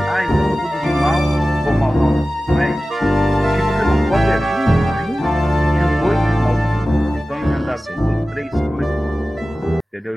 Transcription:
Already playing: A#4 D5 F5 A#5
0.17 D5
0.29 D2 D3 G3 A#3 F4
0.58 F5
0.64 E5
0.71 A4 D5 F5
0.82 D2 D3 F3 A3 F4 D6
1.40 A5
1.66 A1 A2 D3 F3 A3 F4
1.94 D2 D3 F3 A#3 F4 A#5
2.48 D2 D3 F3 A#3 F4
2.77 E5
2.90 F4 A#4 D5
3.00 G1 G2 D3 G3 A#3 F4 A5
3.43 A#4 E5
3.84 D2 D3 G3 A#3 F4 F5
4.11 A1 A2 C#3 G3 A3 E4 C#5 E5 G5
4.39 G4 C#5 E5
4.66 E1 E2 C#3 G3 A3 E4
4.93 C#5
5.19 D2 D3 F3 A3 F4 D5 A5
5.24 F4 A4
5.76 F5
6.01 A1 A2 D3 F3 A3
6.05 F4 G5
6.33 A5
6.86 D2 D3 F3 A3 F4 A5
7.15 D5
7.30 C#5
7.42 D2 D3 F3 A3 E4
7.86 D5
7.98 A1 A2 D3 F3 A3 E4
8.27 E5
8.52 D2 D3 G3 A#3 F4 F5
8.78 D2 D3 G3 A#3 F4 D5
9.36 D2 E5
9.41 C#2
9.48 D2
9.55 D#2
9.62 E2 E3 G3 A#3 G4

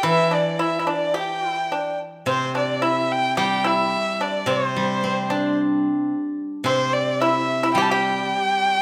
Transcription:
0.03 E3 E4 E5
0.31 D4 D5
0.59 E4 E5
0.79 E4 E5
0.87 D4 D5
1.14 G4 G5
1.50 E4
1.72 D4
2.26 C3 C4 C5
2.55 D4 D5
2.82 E4 E5
3.12 G5
3.37 G3 G4 G5
3.64 E4 E5
4.21 D4 D5
4.46 C3 C4
4.51 C5
4.76 G3
5.04 C4
5.30 D4
6.64 C3 C4 C5
6.93 D5
7.21 E4 E5
7.63 E4
7.74 G3 G4 G5
7.82 A5
7.90 G4 G5

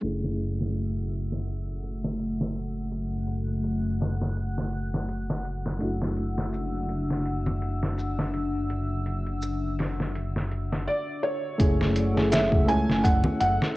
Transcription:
0.01 F#1 A3 C#4 E4 F#5 E6, closed hi-hat
0.06 G#4
0.24 snare
0.39 closed hi-hat
0.61 snare
0.75 closed hi-hat
1.11 closed hi-hat
1.32 snare
1.47 closed hi-hat
1.83 closed hi-hat
2.04 snare
2.19 closed hi-hat
2.41 snare
2.55 closed hi-hat
2.92 F#6, closed hi-hat
3.28 closed hi-hat
3.48 closed hi-hat
3.64 closed hi-hat
4.01 snare, open hi-hat
4.21 snare
4.37 closed hi-hat
4.58 snare
4.73 closed hi-hat
4.94 snare
5.09 closed hi-hat
5.30 snare
5.45 closed hi-hat
5.66 snare
5.79 F#1 A3 D4 E4 E6, closed hi-hat
5.84 F#4
6.02 snare
6.16 closed hi-hat
6.38 snare
6.53 closed hi-hat, maracas
6.89 closed hi-hat
7.10 snare
7.25 closed hi-hat
7.46 low conga
7.62 closed hi-hat
7.83 snare
7.98 closed hi-hat, maracas
8.19 snare
8.34 closed hi-hat
8.70 closed hi-hat
9.06 closed hi-hat
9.26 closed hi-hat
9.42 closed hi-hat, maracas
9.79 snare, open hi-hat
10.00 snare
10.15 closed hi-hat
10.36 snare
10.52 closed hi-hat
10.73 snare
10.88 D5
11.23 C#5
11.58 F#1 A3 C#4 E4 G#4 F#5 E6, kick, closed hi-hat
11.81 snare
11.96 closed hi-hat
12.15 A3 C#4 E4 G#4, snare
12.32 E5, snare, closed hi-hat, maracas
12.52 kick
12.66 C#2 A3 C#4 E4 G#5, closed hi-hat
12.71 A4
12.89 F#1, snare
13.04 F#1 F#5, kick, closed hi-hat
13.24 low conga
13.40 F#1 F#5, closed hi-hat
13.62 snare

